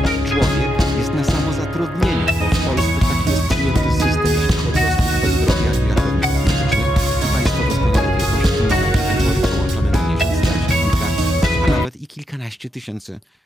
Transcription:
Already playing: C#3 C#4 D#4 F4 G#4
0.04 C#2 C#3 C#4 D#4 F4 G#4 A#4, kick, snare, crash
0.31 G#4
0.40 C#2 C#4 D#4 F4 G#4, kick, snare
0.78 C#2 C#4 D#4 F4 G#4, kick, snare
1.27 C#2 C#4 D#4 F4 G#4, kick, snare, crash
2.01 E2 E3 G#3 B3 E4 G#4 B4 G#5, kick, crash
2.27 E2 E5, hi-hat pedal, open hi-hat
2.40 D#4 D#5
2.52 E2, kick, snare, hi-hat pedal, open hi-hat
2.76 E2 E4 C#5, floor tom, hi-hat pedal, open hi-hat
3.01 E2 E4, kick, hi-hat pedal, open hi-hat
3.25 E2 D#4, hi-hat pedal, open hi-hat
3.50 E2 B3 E4 G#4 B4 E5, kick, snare, hi-hat pedal, open hi-hat
3.63 floor tom
3.74 D#2 D#3 F#3 B3 C#4 D#4 F#4 B4 D#5, kick, hi-hat pedal, open hi-hat
3.88 floor tom
4.00 D#4 G#4, hi-hat pedal, open hi-hat
4.24 D#2, hi-hat pedal, open hi-hat
4.37 C#4
4.49 D#2, kick, snare, hi-hat pedal, open hi-hat
4.74 D#2 D#4 F#4, floor tom, hi-hat pedal, open hi-hat
4.98 D#2 D#4, kick, hi-hat pedal, open hi-hat
5.23 D#2 C#4, hi-hat pedal, open hi-hat
5.47 D#2 B3 D#4 F#4 B4 C#5, kick, snare, hi-hat pedal, open hi-hat
5.60 floor tom
5.73 B1, hi-hat pedal, open hi-hat
5.85 floor tom
5.96 C#2 C#3 G#3 C#4 F4 G#4 B4 C#5, kick, hi-hat pedal, open hi-hat
6.22 C#2 F#5, hi-hat pedal, open hi-hat
6.34 D#4 F5
6.47 C#2, kick, snare, hi-hat pedal, open hi-hat
6.72 C#2 F4 C#5, floor tom, hi-hat pedal, open hi-hat
6.96 C#2 F4, kick, hi-hat pedal, open hi-hat
7.21 C#2 D#4, hi-hat pedal, open hi-hat
7.45 C#2 C#4 F4 G#4 B4 D#5, kick, snare, hi-hat pedal, open hi-hat
7.58 floor tom
7.70 F1 C#4, hi-hat pedal, open hi-hat
7.82 floor tom
7.94 F#1 F#3 C#4 D#4 F4 F#4 G#4 A#4 C#5 F5, kick, hi-hat pedal, open hi-hat
8.19 F#1, hi-hat pedal, open hi-hat
8.33 C#4
8.44 F#1, kick, snare, hi-hat pedal, open hi-hat
8.69 F#1 D#4 F#4, floor tom, hi-hat pedal, open hi-hat
8.94 F#1 D#4, kick, hi-hat pedal, open hi-hat
9.19 F#1 C#4, floor tom, hi-hat pedal, open hi-hat
9.43 F#1 C#4 F4 F#4 A#4 C#5, kick, snare, hi-hat pedal, open hi-hat
9.57 floor tom
9.69 F1, hi-hat pedal, open hi-hat
9.81 floor tom
9.93 E2 E3 G#3 B3 E4 G#4 B4 G#5, kick, hi-hat pedal, open hi-hat
10.18 E2 E5, hi-hat pedal, open hi-hat
10.31 D#4 D#5
10.43 E2, kick, snare, hi-hat pedal, open hi-hat
10.68 E2 E4 C#5, floor tom, hi-hat pedal, open hi-hat
10.93 E2 E4, kick, hi-hat pedal, open hi-hat
11.18 E2 D#4, hi-hat pedal, open hi-hat
11.42 E2 B3 E4 G#4 B4 E5, kick, snare, hi-hat pedal, open hi-hat
11.55 floor tom
11.67 D#2 D#3 F#3 B3 C#4 D#4 F#4 B4 D#5, kick, crash
11.80 floor tom

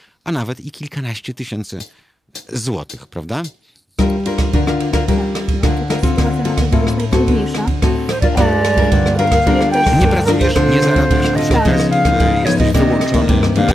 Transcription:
1.80 closed hi-hat
2.35 closed hi-hat
2.89 closed hi-hat
3.44 closed hi-hat
3.98 G3 D4 F4 A#4, kick, cross-stick, ride
4.26 D4 F4 A#4, ride
4.38 kick, cross-stick, ride
4.53 D3 D4 F4 A#4, kick, ride
4.67 D4 F4 A#4, cross-stick
4.80 ride
4.93 D4 F4 A#4, kick, cross-stick, ride
5.08 G3 D4 F4 A#4, kick, ride
5.35 cross-stick, ride
5.48 kick, ride
5.63 D3 D4 F4 A#4, kick, cross-stick, ride
5.90 D4 F4 A#4, cross-stick, ride
6.02 C4 F4 A4, kick, ride
6.17 D3, kick, cross-stick, ride
6.44 C4 F4 A4, ride
6.57 kick, cross-stick, ride
6.72 A2 C4 F4 A4, kick, ride
6.87 cross-stick
6.99 ride
7.12 C4 F#4 A4, kick, cross-stick, ride
7.27 D3, kick, ride
7.54 cross-stick, ride
7.67 kick, ride
7.82 A2 C4 F#4 A4, kick, cross-stick, ride
8.09 C5, cross-stick, ride
8.21 D4 F4 A#4 D5, kick, ride
8.37 G2 G3 D5, kick, cross-stick, ride
8.65 cross-stick, ride
8.77 D4 F4 A#4, kick, ride
8.92 G2 D3, kick, ride
9.06 cross-stick
9.17 D4 F4 A#4 F5, ride
9.32 kick, cross-stick, ride
9.46 D3 G3 D4 F4 A#4, kick, ride
9.61 cross-stick
9.71 G5, ride
9.86 D4 F4 A#4, kick, cross-stick, ride
10.01 G2 D3, kick, ride
10.25 D4 F4 A#4, cross-stick, ride
10.40 C5, kick, ride
10.54 D3 C4 F4 A4 C5, kick, cross-stick, ride
10.83 cross-stick, ride
10.95 C4 F4 A4, kick, ride
11.10 A2 D3, kick, ride
11.25 cross-stick
11.36 C4 F4 A4 D#5, ride
11.50 kick, cross-stick, ride
11.65 C#3 F3 B3 D#4, kick, ride
11.79 cross-stick
11.90 F5, ride
12.05 F3 B3 D#4, kick, cross-stick, ride
12.20 G#2 C#3, kick, ride
12.45 F3 B3 D#4 C#5, cross-stick, ride
12.59 D#5, kick, ride
12.74 C3 D#3 A#3 D4 D#5, kick, cross-stick, ride
13.01 cross-stick, ride
13.14 D#3 A#3 D4, kick, ride
13.29 G2 C3, kick, ride
13.43 cross-stick
13.56 D#3 A#3 D4 F5, ride
13.68 cross-stick, ride

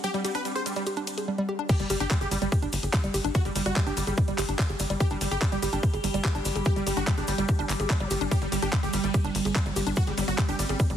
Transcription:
Already playing: G3 C4 D4 G4 F#5
0.04 G3 G4, closed hi-hat, shaker
0.14 G3, closed hi-hat, shaker
0.25 G3 G4, closed hi-hat, shaker
0.34 D4 B4, closed hi-hat, shaker
0.45 G3, closed hi-hat, shaker
0.56 G#4 C5, closed hi-hat, shaker
0.66 G3, closed hi-hat, shaker
0.76 G3, closed hi-hat, shaker
0.86 G4, closed hi-hat, shaker
0.96 D4, closed hi-hat, shaker
1.07 closed hi-hat, shaker
1.18 G#4, closed hi-hat, shaker
1.28 G3
1.38 G3
1.49 G4
1.59 D4
1.69 G3 G4, kick, closed hi-hat, crash, shaker
1.80 G1 G3, closed hi-hat, shaker
1.90 G1 G3 G4, open hi-hat, shaker
2.00 G1 D4 G4, closed hi-hat, shaker
2.10 G3, kick, clap, closed hi-hat, shaker
2.21 G1 G4 G#4, closed hi-hat, shaker
2.31 G1 G3, open hi-hat, shaker
2.42 G1 G3, closed hi-hat, shaker
2.52 G4, kick, closed hi-hat, shaker
2.62 G1 D4, closed hi-hat, shaker
2.73 G1, open hi-hat, shaker
2.83 G1 G#4, closed hi-hat, shaker
2.93 G3, kick, clap, closed hi-hat, shaker
3.04 G1 G3, closed hi-hat, shaker
3.14 G1 G4, open hi-hat, shaker
3.25 G1 D4, closed hi-hat, shaker
3.35 F#4, kick, closed hi-hat, shaker
3.45 G1 G3 G#4, closed hi-hat, shaker
3.56 G1 G3, open hi-hat, shaker
3.66 G1 G3 F#4, closed hi-hat, shaker
3.76 G3 G4, kick, clap, closed hi-hat, shaker
3.87 G1 D4 G4, closed hi-hat, shaker
3.97 G1 G3, open hi-hat, shaker
4.07 G1 G3 G#4, closed hi-hat, shaker
4.17 G3, kick, closed hi-hat, shaker
4.28 G1 G3, closed hi-hat, shaker
4.38 G1 G4, clap, open hi-hat, shaker
4.48 G1 D4, closed hi-hat, shaker
4.59 kick, clap, closed hi-hat, shaker
4.69 G1 G#4, closed hi-hat, shaker
4.79 G1 G3, open hi-hat, shaker
4.89 G1 G3, closed hi-hat, shaker
5.00 G4, kick, closed hi-hat, shaker
5.10 G1 G3 D4, closed hi-hat, shaker
5.21 G1 G3, open hi-hat, shaker
5.31 G1 G4 G#4, closed hi-hat, shaker
5.42 G3, kick, clap, closed hi-hat, shaker
5.52 G1 G3 G4, closed hi-hat, shaker
5.62 G1 G3 G4, open hi-hat, shaker
5.73 G1 G3 D4, closed hi-hat, shaker
5.83 kick, closed hi-hat, shaker
5.93 G1 G#4, closed hi-hat, shaker
6.04 G1 G3, open hi-hat, shaker
6.14 G1 G3, closed hi-hat, shaker
6.25 G4, kick, clap, closed hi-hat, shaker
6.35 G1 D4, closed hi-hat, shaker
6.45 G1, open hi-hat, shaker
6.56 G1 G#4, closed hi-hat, shaker
6.65 G3 G4, kick, closed hi-hat, shaker
6.76 G1 G3, closed hi-hat, shaker
6.86 G1 G3 G4, open hi-hat, shaker
6.97 G1 D4 F#4, closed hi-hat, shaker
7.07 G3, kick, clap, closed hi-hat, shaker
7.17 G1 D4 G#4, closed hi-hat, shaker
7.27 G1 G3, open hi-hat, shaker
7.38 G1 G3, closed hi-hat, shaker
7.48 G4, kick, closed hi-hat, shaker
7.59 G1 D4, closed hi-hat, shaker
7.69 G1, clap, open hi-hat, shaker
7.80 G1 G#4, closed hi-hat, shaker
7.89 G3, kick, clap, closed hi-hat, shaker
8.00 G1 G3, closed hi-hat, shaker
8.11 G1 G4, open hi-hat, shaker
8.21 G1 D4, closed hi-hat, shaker
8.31 G3 C4 G4, kick, closed hi-hat, shaker
8.42 G1 G3, closed hi-hat, shaker
8.52 G1 G3 G4, open hi-hat, shaker
8.62 G1 D4 G4, closed hi-hat, shaker
8.73 G3, kick, clap, closed hi-hat, shaker
8.83 G1 G4 G#4, closed hi-hat, shaker
8.93 G1 G3, open hi-hat, shaker
9.04 G1 G3, closed hi-hat, shaker
9.14 G4, kick, closed hi-hat, shaker
9.24 G1 D4, closed hi-hat, shaker
9.35 G1, open hi-hat, shaker
9.45 G1 G#4, closed hi-hat, shaker
9.56 G3, kick, clap, closed hi-hat, shaker
9.66 G1 G3, closed hi-hat, shaker
9.76 G1 G4, open hi-hat, shaker
9.87 G1 D4, closed hi-hat, shaker
9.96 F#4, kick, closed hi-hat, shaker
10.07 G1 G3 G#4, closed hi-hat, shaker
10.18 G1 G3, open hi-hat, shaker
10.28 G1 G3 F#4, closed hi-hat, shaker
10.38 G3 G4, kick, clap, closed hi-hat, shaker
10.48 G1 D4 G4, closed hi-hat, shaker
10.59 G1 G3, open hi-hat, shaker
10.69 G1 G3 G#4, closed hi-hat, shaker
10.79 G3, kick, closed hi-hat, shaker
10.90 G1 G3, closed hi-hat, shaker

